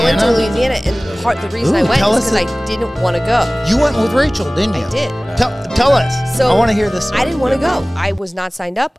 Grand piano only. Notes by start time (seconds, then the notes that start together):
0.86 A3 E4 F4 G4 A4
1.83 F3 A3 C4 E4 G4
3.76 F3 A#3 D4 G#4 E5
5.70 G3 A3 C4 E4 G4
6.34 G3 A3 C4 E4 G4
7.14 D#3 A#3 C4 D4 G4
7.63 F3 A3 C4 D#4 A4